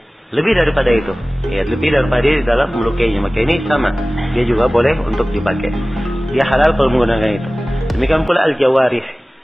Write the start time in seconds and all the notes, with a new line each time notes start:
0.51 F1 C3 F3 G#3 C4 F4
0.75 F1
0.89 G#3 C4 F4 G#4
0.98 F2
1.21 F1
1.44 G#3 C4 F4 G#4
1.58 G#4
1.67 F2 D#4 G#5
1.73 F5
1.81 D#4
1.90 F1
2.04 G#3 C4 F4 G#4
2.27 F1 G#3 C4 F4 G#4
2.73 G#3 C4 F4 C5
2.82 F1 F4
3.05 F1
3.43 F1
3.52 F2 D#4
3.66 G#3 C4 F4 G#4
3.75 F1
3.98 G#3 C4 D#4 F4 G#4
4.12 F1
4.21 F1
4.44 F1
4.58 G#3 C4 F4 G#4
4.67 F2
4.90 F1
5.13 G#3 C4 F4 G#4
5.27 G#4
5.36 F2 D#4
5.50 D#4
5.59 F1
5.73 G#3 C4 F4 G#4
5.96 F1 G#3 C4 F4 G#4
6.05 F4
6.29 G#4
6.42 G#3 C4 F4 C5
6.52 F1
6.75 F1
6.98 F1
7.58 G#3 C4 F4 G#4
7.67 F1 G#3 C4 F4 G#4
7.81 A#4
7.90 F1 D#4, kick
8.13 F1